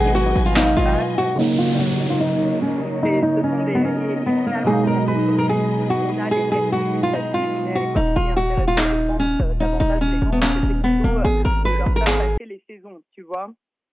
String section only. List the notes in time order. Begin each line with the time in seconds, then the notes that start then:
Already playing: F#3 B4 D#5 G#5
1.38 D#4 A#4 C#5 D#5
4.67 G#4 B4